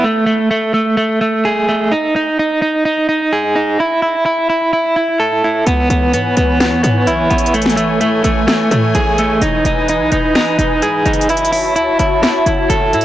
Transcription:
0.04 clean electric guitar A3
0.26 clean electric guitar A3
0.51 clean electric guitar A3
0.74 clean electric guitar A3
0.97 clean electric guitar A3
1.21 clean electric guitar A3
1.45 clean electric guitar G#4
1.69 clean electric guitar A3
1.92 clean electric guitar D#4
2.16 clean electric guitar D#4
2.39 clean electric guitar D#4
2.62 clean electric guitar D#4
2.85 clean electric guitar D#4
3.09 clean electric guitar D#4
3.33 clean electric guitar G#4
3.56 clean electric guitar D#4
3.80 clean electric guitar E4
4.02 clean electric guitar E4
4.26 clean electric guitar E4
4.50 clean electric guitar E4
4.73 clean electric guitar E4
4.96 clean electric guitar E4
5.20 clean electric guitar A4
5.44 clean electric guitar E4
5.67 808-style bass C#2, analog synth pad E3 B4 C#5 G#5, clean electric guitar B3, closed hi-hat
5.90 808-style bass C#2, clean electric guitar B3, closed hi-hat
6.13 808-style bass G#2, clean electric guitar B3, closed hi-hat
6.37 808-style bass C#2, clean electric guitar B3, closed hi-hat
6.60 clean electric guitar B3, finger snap, snare, closed hi-hat
6.72 808-style bass E2
6.83 808-style bass G#2, clean electric guitar B3, closed hi-hat
7.07 808-style bass B1, clean electric guitar E4, closed hi-hat
7.30 808-style bass A1, clean electric guitar B3, closed hi-hat
7.38 closed hi-hat
7.46 closed hi-hat
7.54 clean electric guitar A3, analog synth pad A3, closed hi-hat
7.62 closed hi-hat
7.66 snare, closed hi-hat
7.76 clean electric guitar A3, closed hi-hat
8.01 808-style bass A2, clean electric guitar A3, closed hi-hat
8.24 808-style bass A1, clean electric guitar A3, closed hi-hat
8.47 clean electric guitar A3, finger snap, snare, closed hi-hat
8.71 808-style bass A2, clean electric guitar A3, closed hi-hat
8.95 808-style bass A1, clean electric guitar G#4, closed hi-hat
9.18 clean electric guitar A3, closed hi-hat
9.42 808-style bass E1, clean electric guitar D#4, analog synth pad B4 D#5, closed hi-hat
9.65 808-style bass E1, clean electric guitar D#4, closed hi-hat
9.88 clean electric guitar D#4, closed hi-hat
10.00 808-style bass B1
10.12 808-style bass E1, clean electric guitar D#4, closed hi-hat
10.35 clean electric guitar D#4, finger snap, snare, closed hi-hat
10.59 808-style bass E1, clean electric guitar D#4, closed hi-hat
10.82 clean electric guitar G#4, closed hi-hat
11.06 808-style bass F#1, clean electric guitar D#4, closed hi-hat
11.13 closed hi-hat
11.21 closed hi-hat
11.29 clean electric guitar E4, analog synth pad F#4 C#5 E5 A5, closed hi-hat
11.37 closed hi-hat
11.45 closed hi-hat
11.52 clean electric guitar E4, open hi-hat
11.76 808-style bass C#2, clean electric guitar E4, closed hi-hat
11.88 808-style bass F#1
11.99 808-style bass F#1, clean electric guitar E4, closed hi-hat
12.23 clean electric guitar E4, finger snap, snare, closed hi-hat
12.46 808-style bass F#1, clean electric guitar E4, closed hi-hat
12.70 808-style bass F#1, clean electric guitar A4, closed hi-hat
12.93 808-style bass A2, clean electric guitar E4, closed hi-hat
13.01 closed hi-hat

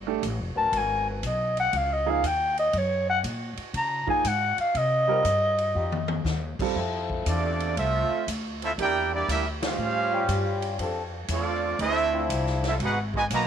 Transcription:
Already playing: upright bass G1
0.07 upright piano A3 D4 G4 A4
0.22 upright bass A1, kick, hi-hat pedal, ride
0.39 upright bass F1
0.55 upright bass D1, trombone section F#3 B3 C#4 A#4, clarinet A5
0.72 upright bass G#1, kick, ride
0.77 clarinet G#5
1.10 clarinet B4
1.23 upright bass B1, clarinet D#5, kick, hi-hat pedal, ride
1.57 clarinet F#5, ride
1.73 upright bass C#2, kick, ride
1.77 clarinet F5
1.93 clarinet D#5
2.06 upright piano F3 A#3 D#4 G#4, clarinet F5
2.23 upright bass D#2, clarinet G5, kick, hi-hat pedal, ride
2.58 clarinet D#5, ride
2.73 upright bass F#2, kick, ride
2.78 clarinet C#5
3.10 clarinet F#5
3.23 upright bass A#2, kick, hi-hat pedal, ride
3.57 muted upright bass stroke, ride
3.74 upright bass C#3, clarinet A#5, kick, ride
4.07 upright piano F3 A#3 D#4 G#4, clarinet G#5, muted upright bass stroke, kick
4.24 upright bass G#2, clarinet F#5, kick, hi-hat pedal, ride
4.58 clarinet F5, muted upright bass stroke, ride
4.75 upright bass C3, clarinet D#5, kick, ride
5.07 trombone section G3 C4 D#4 A#4, upright piano G3 C4 F4 A#4
5.24 upright bass G2, kick, hi-hat pedal, ride
5.58 ride
5.74 upright bass F2, trombone section G3 D#4 F4 G4
5.92 high tom
6.08 high tom
6.25 upright bass D#2, snare, hi-hat pedal
6.59 upright piano G3 C4 F4 A4, kick, crash
6.76 upright bass F2, trombone section F3 C4 E4 A4, kick
7.10 kick
7.26 upright bass E2, trombone section C3 A3 D4, trumpet section C4 F4 A4 D5, kick, hi-hat pedal, ride
7.60 ride
7.76 upright bass C2, trombone section A3 C4 F4, trumpet section C4 F4 A4 E5, kick, ride
8.10 muted upright bass stroke
8.27 upright bass D2, kick, hi-hat pedal, ride
8.62 trombone section A3 C4 E4, trumpet section C4 F4 A4 E5, ride
8.78 upright bass E2, trombone section G3 A#3 D4 E4 G4 A#4, trumpet section E4 A#4 D5 G5, kick, ride
9.13 trombone section G3 A#3 D4, trumpet section A#3 E4 G4 D5
9.28 upright bass D2, trombone section G3 A#3 E4, trumpet section D4 G4 A#4 E5, kick, hi-hat pedal, ride
9.62 trombone section G3 C#4 F4, trumpet section C#4 G4 C5 F5, snare, ride
9.78 upright bass A2
10.11 trombone section G3 C#4 F4 G4
10.28 upright bass G2, kick, hi-hat pedal, ride
10.62 ride
10.79 upright bass F2, trombone section F3 C4 D4 A4, kick, ride
11.28 upright bass E2, trombone section A3 D4 F4, trumpet section C4 F4 A4 D5, kick, hi-hat pedal, ride
11.79 upright bass D2, trombone section A3 C4 E4, trumpet section D4 A4 C5 E5, kick, ride
12.12 trombone section F3 C4 D4 E4
12.29 upright bass C2, kick, hi-hat pedal, ride
12.46 snare
12.63 trombone section E4, snare, ride
12.68 trumpet section C4 F4 A4 E5
12.80 upright bass G#1, trombone section B3 D#4 F#4, trumpet section D#4, kick, ride
12.84 trumpet section G#4 B4 F#5
13.14 trombone section B2 D#3 G#3, trumpet section F#4 B4 D#5 G#5, kick
13.30 upright bass B1, trombone section A#3, trumpet section F#4, kick, hi-hat pedal, ride
13.34 trumpet section B4 D#5 A#5

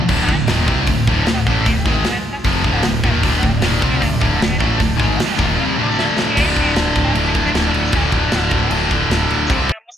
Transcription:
0.01 distorted electric guitar A#2 F3
0.08 picked electric bass D1, distorted electric guitar D2 A2 D3, kick, crash
0.29 picked electric bass D1, distorted electric guitar D2 A2, kick
0.48 picked electric bass D#1, distorted electric guitar D#2 A#2 D#3, snare, open hi-hat
0.68 picked electric bass C2, distorted electric guitar C3 G3 C4, kick
0.87 picked electric bass D1, distorted electric guitar D2 A2, kick, open hi-hat
1.07 picked electric bass D1, distorted electric guitar D2 A2 D3, kick
1.26 picked electric bass D1, distorted electric guitar D2 A2, snare, open hi-hat
1.47 picked electric bass A1, distorted electric guitar A2 E3 A3, kick
1.66 picked electric bass D1, distorted electric guitar D2 A2, kick, open hi-hat
1.86 picked electric bass G#1, distorted electric guitar G#2 D#3 G#3, kick
2.04 snare, open hi-hat
2.44 picked electric bass F1, distorted electric guitar F2 C3 F3, kick, open hi-hat
2.64 picked electric bass D1, distorted electric guitar D2 A2 D3, kick
2.83 picked electric bass D1, distorted electric guitar D2 A2, snare, open hi-hat
3.04 picked electric bass D#1, distorted electric guitar D#2 A#2 D#3, kick
3.23 picked electric bass D1, distorted electric guitar D2 A2 D3, pipe organ F3 A3 D4 A4 D5, kick, open hi-hat
3.43 picked electric bass D1, distorted electric guitar D2 A2, kick
3.62 picked electric bass D#1, distorted electric guitar D#2 A#2 D#3, snare, open hi-hat
3.82 picked electric bass C2, distorted electric guitar C3 G3 C4, kick
4.02 picked electric bass D1, distorted electric guitar D2 A2, kick, open hi-hat
4.21 picked electric bass D1, distorted electric guitar D2 A2 D3, kick
4.41 picked electric bass D1, distorted electric guitar D2 A2, snare, open hi-hat
4.59 picked electric bass A1, distorted electric guitar A2 E3 A3, kick
4.80 picked electric bass D1, distorted electric guitar D2 A2, kick, open hi-hat
4.99 picked electric bass G#1, distorted electric guitar G#2 D#3 G#3, kick
5.20 snare, open hi-hat
5.39 picked electric bass D#1, distorted electric guitar D#2 A#2 D#3, kick
5.58 distorted electric guitar C3 G3 C4
5.78 distorted electric guitar D2 A2 D3
5.99 snare
6.19 snare
6.35 picked electric bass D1, distorted electric guitar D2 A2, pipe organ F3 A3 D4 A4 D5, kick, crash
6.39 distorted electric guitar D3
6.56 picked electric bass D1, kick, crash
6.75 picked electric bass D1, snare, crash
6.96 picked electric bass D1, kick, crash
7.15 picked electric bass D1, distorted electric guitar D2 A2 D3, crash
7.34 distorted electric guitar D2 A2 D3, kick, crash
7.54 picked electric bass D1, distorted electric guitar D2 A2 D3, snare, crash
7.74 picked electric bass D1, crash
7.92 picked electric bass D1, distorted electric guitar D2 A2, kick, crash
7.97 distorted electric guitar D3
8.12 picked electric bass D1, kick, crash
8.32 picked electric bass D1, snare, crash
8.51 picked electric bass D1, kick, crash
8.70 picked electric bass D1, distorted electric guitar D2 A2, crash
8.75 distorted electric guitar D3
8.91 distorted electric guitar D2 A2 D3, kick, crash
9.10 picked electric bass D1, distorted electric guitar D2 A2 D3, snare, crash
9.30 picked electric bass D1, crash
9.49 picked electric bass C2, distorted electric guitar C3 G3 C4, pipe organ G3 C4 E4 C5 E5, kick, crash

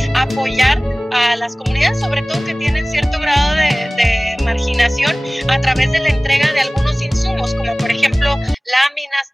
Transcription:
Already playing: upright bass G#1, grand piano C#3 A3 A4, violin section E5
0.28 grand piano A2, violin section E5, closed hi-hat, shaker
0.49 muted upright bass stroke
0.63 upright bass F#1, grand piano G#4, kick, closed hi-hat, high woodblock, shaker
0.83 violin section C#5
0.97 grand piano A4
1.65 upright bass A1, grand piano A2, violin section C#5, kick, closed hi-hat
2.01 closed hi-hat
2.33 grand piano A2, snare, closed hi-hat
2.67 upright bass A1, violin section E5, kick, closed hi-hat
3.01 upright bass D2, grand piano D4, violin section F#5, kick, closed hi-hat
3.22 muted upright bass stroke
3.36 upright bass C#2, grand piano F#3, kick, closed hi-hat
3.55 violin section F#5
3.70 grand piano D5, snare, closed hi-hat
3.91 closed hi-hat
4.04 upright bass D2, kick, closed hi-hat
4.38 upright bass C#2, grand piano C#3, violin section B4, closed hi-hat
4.74 closed hi-hat
5.06 grand piano C#3, snare, closed hi-hat
5.26 snare
5.41 upright bass B1, violin section C#5, closed hi-hat
5.75 upright bass B1, grand piano C#3, violin section D#5, closed hi-hat
5.95 muted upright bass stroke
6.08 upright bass A1, grand piano A3, kick, closed hi-hat
6.30 violin section C#5
6.42 grand piano C#5, snare, closed hi-hat
6.64 closed hi-hat
6.76 upright bass A#1, kick, closed hi-hat
7.11 upright bass A1, grand piano A2, violin section C#5, kick, closed hi-hat
7.47 closed hi-hat
7.79 grand piano A2, snare, closed hi-hat
8.12 upright bass A1, violin section E5, kick, closed hi-hat
8.48 upright bass D2, grand piano D4, violin section F#5, kick, closed hi-hat

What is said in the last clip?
apoyar a las comunidades, sobre todo que tienen cierto grado de, marginación, a través de la entrega de algunos insumos, como por ejemplo láminas,